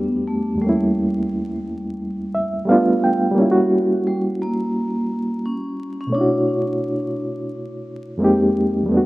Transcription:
0.00 0.54 E2 soft
0.00 0.57 G3 soft
0.00 0.60 A3 medium
0.00 0.29 B3 loud
0.00 0.62 B3 soft
0.00 0.63 D4 medium
0.00 0.63 G4 medium
0.27 0.62 A3 medium
0.55 2.61 E2 medium
0.55 2.62 G3 medium
0.61 2.99 G3 medium
0.61 2.64 A3 medium
0.61 2.65 A#3 medium
0.66 2.67 C#4 medium
0.66 2.68 E4 medium
2.35 2.66 E5 medium
2.65 3.30 G3 medium
2.65 3.36 A3 medium
2.65 3.37 B3 medium
2.65 3.00 F5 medium
2.71 3.38 D4 medium
2.71 3.39 F4 medium
3.04 3.35 G5 medium
3.31 6.06 G3 medium
3.31 6.08 A#3 medium
3.38 6.09 C#4 medium
3.38 6.11 E4 medium
3.45 3.49 F4 medium
3.51 6.16 F#4 medium
4.07 4.22 G3 medium
4.42 5.48 A#3 medium
5.46 5.96 C#4 medium
6.01 6.14 C#4 loud
6.07 8.13 B2 medium
6.07 8.14 A3 medium
6.13 7.47 D4 loud
6.13 8.17 D4 medium
6.13 8.15 C#5 medium
6.18 8.18 E4 medium
6.18 8.20 F#4 medium
8.18 8.87 F2 medium
8.18 8.88 G#3 medium
8.18 8.89 A#3 medium
8.22 8.89 C4 medium
8.22 8.90 D#4 medium
8.22 8.91 G4 medium
8.83 9.05 E2 medium
8.83 9.05 G3 medium
8.89 9.05 A3 medium
8.89 9.05 B3 medium
8.94 9.05 D4 medium
8.94 9.05 F#4 medium

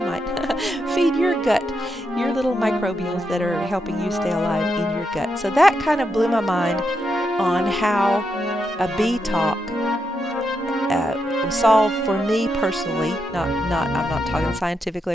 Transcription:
0.00 0.58 C4 medium
0.26 0.45 C#4 medium
0.48 0.67 D#4 medium
0.70 1.47 C#4 medium
0.70 0.98 F4 medium
1.15 1.34 G#4 medium
1.37 1.56 A#4 medium
1.59 1.87 C4 medium
1.59 1.87 G#4 medium
2.03 2.31 A#3 medium
2.03 2.31 G4 medium
2.48 2.76 G#3 medium
2.48 2.76 F4 medium
2.92 3.20 F3 medium
2.92 3.12 G#4 medium
3.14 3.34 G4 medium
3.37 3.65 G3 medium
3.37 3.65 F4 medium
3.81 4.97 G#3 medium
3.81 4.01 D#4 medium
4.04 4.24 G4 medium
4.27 4.46 G#4 medium
4.48 4.76 C5 medium
4.93 5.13 A#4 medium
5.16 5.36 A#3 medium
5.16 5.94 G#4 medium
5.39 5.59 C4 medium
5.61 5.81 C#4 medium
5.84 6.04 D#4 medium
6.06 6.34 A#3 medium
6.06 6.35 C#4 medium
6.28 6.48 A#4 medium
6.51 6.79 C4 medium
6.51 6.79 D#4 medium
6.51 6.71 C#5 medium
6.74 6.94 C5 medium
6.96 7.24 C#4 medium
6.96 7.74 F4 medium
6.96 7.24 A#4 medium
7.42 7.70 C4 medium
7.42 7.61 F#4 medium
7.64 7.84 G#4 medium
7.88 8.15 A#3 medium
7.88 8.65 F#4 medium
7.88 8.15 A#4 medium
8.32 8.60 G#3 medium
8.32 8.51 C#5 medium
8.54 8.74 D#5 medium
8.76 9.04 F#3 medium
8.76 9.04 F4 medium
8.76 9.04 C#5 medium
9.22 9.50 G#3 medium
9.22 9.50 D#4 medium
9.22 9.50 C5 medium
9.66 9.95 A#3 medium
9.66 9.95 C#4 medium
9.66 9.95 A#4 medium
10.12 10.40 A#3 medium
10.12 10.40 C4 medium
10.12 10.31 C#5 medium
10.35 10.54 C5 medium
10.57 10.84 C4 medium
10.57 11.00 C#4 medium
10.57 10.85 A#4 medium
11.02 12.20 C#4 medium
11.02 11.21 G#4 medium
11.24 11.43 C5 medium
11.46 11.75 A#3 medium
11.46 11.66 C#5 medium
11.70 11.98 F5 medium
11.93 12.22 C4 medium
12.16 12.36 D#5 medium
12.38 12.67 C#4 medium
12.38 12.59 D#4 medium
12.38 13.17 C#5 medium
12.61 12.81 F4 medium
12.84 13.13 A#3 medium
12.84 13.04 F#4 medium
13.08 13.27 G#4 medium
13.31 13.50 C#2 medium
13.31 13.51 C#3 medium
13.31 13.59 C#4 medium
13.31 14.61 A#4 medium
13.54 13.73 A#1 medium
13.54 13.73 A#2 medium
13.76 13.96 C#2 medium
13.76 13.96 C#3 medium
13.76 14.05 A#3 medium
13.98 14.18 C2 medium
13.98 14.18 C3 medium
14.22 14.50 A#1 medium
14.22 14.50 A#2 medium
14.22 14.50 C4 medium

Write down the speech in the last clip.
might feed your gut, your little microbials that are helping you stay alive in your gut. So that kind of blew my mind on how a bee talk uh, solved for me personally. Not not I'm not talking scientifically